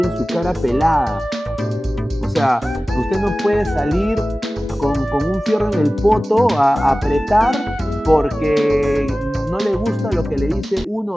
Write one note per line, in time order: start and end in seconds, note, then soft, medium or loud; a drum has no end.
0.00 0.22 A1 loud
0.00 0.22 A3 medium
0.00 0.22 E4 medium
0.00 0.22 G#4 medium
0.00 0.22 C#5 medium
0.00 0.39 E5 medium
0.00 kick medium
0.00 closed hi-hat medium
0.00 tambourine medium
0.16 closed hi-hat soft
0.16 tambourine soft
0.29 0.81 A3 medium
0.29 0.81 E4 medium
0.29 0.81 G#4 medium
0.29 0.81 B4 medium
0.29 snare loud
0.29 clap medium
0.29 closed hi-hat medium
0.29 tambourine loud
0.42 0.51 F#1 medium
0.42 tambourine medium
0.55 0.64 G1 loud
0.55 open hi-hat medium
0.68 0.77 G#1 medium
0.68 2.20 D5 loud
0.68 closed hi-hat medium
0.68 tambourine soft
0.81 1.00 A1 loud
0.81 kick loud
0.81 closed hi-hat medium
0.81 tambourine medium
0.93 closed hi-hat soft
1.06 1.25 A1 loud
1.06 kick medium
1.06 closed hi-hat medium
1.06 tambourine medium
1.20 closed hi-hat soft
1.20 tambourine soft
1.32 snare loud
1.32 clap medium
1.32 closed hi-hat loud
1.32 tambourine loud
1.45 1.55 A1 loud
1.45 closed hi-hat soft
1.58 1.77 A2 loud
1.58 2.34 B2 loud
1.58 2.34 D4 medium
1.58 2.34 G4 medium
1.58 2.34 C5 loud
1.58 closed hi-hat medium
1.58 tambourine medium
1.71 closed hi-hat medium
1.71 tambourine soft
1.84 1.89 A2 soft
1.84 kick loud
1.84 closed hi-hat medium
1.84 tambourine soft
1.97 2.07 A2 medium
1.97 closed hi-hat soft
2.10 kick loud
2.10 closed hi-hat medium
2.10 tambourine medium
2.23 2.33 G2 medium
2.23 closed hi-hat soft
2.23 tambourine soft
2.36 2.46 A2 loud
2.36 snare loud
2.36 clap medium
2.36 closed hi-hat medium
2.36 tambourine medium
2.49 closed hi-hat soft
2.49 tambourine medium
2.61 2.71 B1 medium
2.61 2.81 B3 medium
2.61 2.81 D4 medium
2.61 2.81 G4 medium
2.61 2.81 C5 medium
2.61 2.74 G5 loud
2.61 open hi-hat medium
2.75 2.84 F1 medium
2.75 closed hi-hat medium
2.87 3.06 F#1 loud
2.87 3.16 A3 medium
2.87 3.16 E4 medium
2.87 3.16 G#4 medium
2.87 3.16 B4 medium
2.87 3.12 A5 loud
2.87 kick loud
2.87 closed hi-hat medium
2.87 tambourine medium
3.00 closed hi-hat soft
3.13 3.32 F#1 loud
3.13 3.68 G#5 loud
3.13 closed hi-hat medium
3.13 tambourine medium
3.26 3.55 A3 medium
3.26 3.55 E4 medium
3.26 3.55 G#4 medium
3.26 3.55 B4 medium
3.26 closed hi-hat soft
3.26 tambourine soft
3.39 snare loud
3.39 clap medium
3.39 closed hi-hat loud
3.39 tambourine loud
3.53 3.67 F#1 loud
3.65 3.84 F#2 medium
3.65 4.03 A3 medium
3.65 4.03 E4 medium
3.65 4.03 G#4 medium
3.65 3.72 A4 medium
3.65 3.94 F#5 medium
3.65 kick medium
3.65 closed hi-hat medium
3.65 tambourine medium
3.72 4.06 B4 medium
3.77 closed hi-hat medium
3.77 tambourine soft
3.91 4.10 F#1 loud
3.91 4.56 E5 medium
3.91 kick loud
3.91 closed hi-hat medium
3.91 tambourine medium
4.16 4.36 A1 loud
4.16 4.35 A3 medium
4.16 4.36 E4 medium
4.16 4.36 G#4 medium
4.16 4.36 B4 medium
4.16 kick medium
4.16 closed hi-hat medium
4.16 tambourine medium
4.30 closed hi-hat medium
4.42 4.94 A3 medium
4.42 4.94 E4 medium
4.42 4.95 G#4 medium
4.42 4.95 B4 medium
4.42 snare loud
4.42 clap medium
4.42 closed hi-hat medium
4.42 tambourine medium
4.56 4.65 F#1 medium
4.56 tambourine medium
4.69 4.79 G1 medium
4.69 open hi-hat medium
4.82 4.92 G#1 medium
4.82 6.33 D5 loud
4.82 closed hi-hat soft
4.82 tambourine soft
4.95 5.13 A1 loud
4.95 kick loud
4.95 closed hi-hat medium
4.95 tambourine medium
5.08 closed hi-hat soft
5.20 5.39 A1 loud
5.20 kick medium
5.20 closed hi-hat medium
5.20 tambourine medium
5.34 closed hi-hat soft
5.46 snare loud
5.46 clap medium
5.46 closed hi-hat medium
5.46 tambourine loud
5.60 5.69 A1 loud
5.72 5.91 A2 loud
5.72 6.47 G3 loud
5.72 6.48 C4 medium
5.72 6.48 D4 medium
5.72 6.48 B4 loud
5.72 closed hi-hat medium
5.72 tambourine medium
5.85 closed hi-hat medium
5.98 6.03 A2 soft
5.98 kick loud
5.98 closed hi-hat medium
5.98 tambourine soft
6.11 6.21 A2 loud
6.24 closed hi-hat medium
6.24 tambourine medium
6.37 6.47 G2 medium
6.37 closed hi-hat soft
6.37 tambourine soft
6.49 6.60 A2 loud
6.49 snare loud
6.49 clap medium
6.49 closed hi-hat medium
6.49 tambourine medium
6.63 tambourine medium
6.75 6.86 B1 medium
6.75 6.94 G3 medium
6.75 6.94 C4 medium
6.75 6.95 D4 medium
6.75 6.95 B4 medium
6.75 7.00 F#5 loud
6.75 open hi-hat medium
6.89 6.98 F1 medium
6.89 closed hi-hat medium
6.89 tambourine soft
7.01 7.20 F#1 loud
7.01 7.30 G#3 medium
7.01 7.30 B3 medium
7.01 7.30 E4 medium
7.01 7.30 A4 medium
7.01 7.38 A5 loud
7.01 kick loud
7.01 closed hi-hat medium
7.01 tambourine medium
7.14 closed hi-hat soft
7.27 7.46 F#1 loud
7.27 closed hi-hat medium
7.27 tambourine medium
7.40 7.68 G#3 medium
7.40 7.69 B3 medium
7.40 7.69 E4 medium
7.40 7.69 B4 loud
7.40 7.80 F#5 loud
7.40 closed hi-hat soft
7.40 tambourine soft
7.53 snare loud
7.53 clap medium
7.53 closed hi-hat medium
7.53 tambourine loud
7.66 7.76 F#1 loud
7.79 7.98 F#2 loud
7.79 8.17 G#3 medium
7.79 8.17 B3 medium
7.79 8.17 E4 medium
7.79 7.86 G4 medium
7.79 8.32 E5 loud
7.79 kick medium
7.79 closed hi-hat medium
7.79 tambourine medium
7.86 8.20 G#4 medium
7.92 closed hi-hat medium
7.92 tambourine soft
8.05 8.24 F#1 medium
8.05 kick loud
8.05 closed hi-hat medium
8.05 tambourine medium
8.30 8.50 A1 medium
8.30 8.49 G#3 medium
8.30 8.50 B3 medium
8.30 8.50 E4 medium
8.30 8.50 A4 medium
8.30 8.82 C#5 loud
8.30 kick loud
8.30 closed hi-hat medium
8.30 tambourine medium
8.44 closed hi-hat medium
8.44 tambourine soft
8.56 9.08 G#3 medium
8.56 9.08 B3 medium
8.56 9.09 E4 medium
8.56 9.09 G#4 medium
8.56 snare loud
8.56 clap medium
8.56 closed hi-hat medium
8.56 tambourine medium
8.70 8.79 F#1 medium
8.70 tambourine medium
8.83 8.92 G1 loud
8.83 9.07 C#5 loud
8.83 open hi-hat medium
8.95 9.05 G#1 medium
8.95 closed hi-hat medium
8.95 tambourine soft
9.08 9.27 A1 loud
9.08 10.60 C5 medium
9.08 kick loud
9.08 closed hi-hat medium
9.08 tambourine medium
9.21 closed hi-hat soft
9.34 9.53 A1 loud
9.34 kick loud
9.34 closed hi-hat medium
9.34 tambourine medium
9.47 closed hi-hat soft
9.60 snare loud
9.60 clap medium
9.60 closed hi-hat loud
9.60 tambourine loud
9.73 9.83 A1 loud
9.73 closed hi-hat soft
9.86 10.05 A2 loud
9.86 10.61 G3 loud
9.86 10.61 C4 medium
9.86 10.61 D4 medium
9.86 10.62 C5 loud
9.86 closed hi-hat medium
9.86 tambourine medium
9.99 closed hi-hat medium
9.99 tambourine soft
10.12 10.21 A2 loud
10.12 kick loud
10.12 closed hi-hat medium
10.12 tambourine medium
10.25 10.34 A1 medium
10.25 closed hi-hat soft
10.38 kick loud
10.38 closed hi-hat medium
10.38 tambourine medium
10.50 10.60 B1 loud
10.50 closed hi-hat medium
10.50 tambourine soft
10.63 snare medium
10.63 closed hi-hat medium
10.63 tambourine medium
10.77 10.85 D#1 medium
10.77 snare medium
10.77 closed hi-hat soft
10.77 tambourine medium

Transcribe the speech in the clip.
en su cara pelada. O sea, usted no puede salir con, un fierro en el poto a apretar porque no le gusta lo que le dice uno